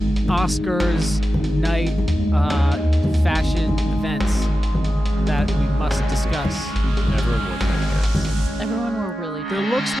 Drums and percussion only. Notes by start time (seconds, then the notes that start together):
0.16 closed hi-hat
0.28 high conga, low conga
0.37 closed hi-hat
0.80 snare, closed hi-hat, high conga
1.02 closed hi-hat
1.23 closed hi-hat
1.34 high conga, low conga
1.44 closed hi-hat
1.65 closed hi-hat
1.87 closed hi-hat
1.98 high conga, low conga
2.08 closed hi-hat
2.50 snare, closed hi-hat, high conga
2.72 closed hi-hat
2.93 closed hi-hat
3.04 high conga, low conga
3.14 closed hi-hat
3.35 closed hi-hat
3.57 closed hi-hat, high bongo
3.68 high conga, low conga
3.77 closed hi-hat, high bongo
4.20 snare, closed hi-hat, high conga
4.42 closed hi-hat
4.63 closed hi-hat
4.75 high conga, low conga
4.84 closed hi-hat
5.06 closed hi-hat
5.27 closed hi-hat, high bongo
5.38 high conga, low conga
5.48 closed hi-hat, high bongo
5.90 snare, closed hi-hat, high conga
6.12 closed hi-hat
6.33 closed hi-hat
6.45 high conga, low conga
6.55 closed hi-hat
6.76 closed hi-hat
6.97 closed hi-hat, high bongo
7.08 high conga, low conga
7.18 closed hi-hat, high bongo
7.61 snare, closed hi-hat, high conga
7.82 closed hi-hat
8.03 closed hi-hat
8.15 high conga, low conga
8.25 closed hi-hat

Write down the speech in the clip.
Oscars night uh, fashion events that we must discuss. Everyone wore tight pants. Everyone were really The looks pants.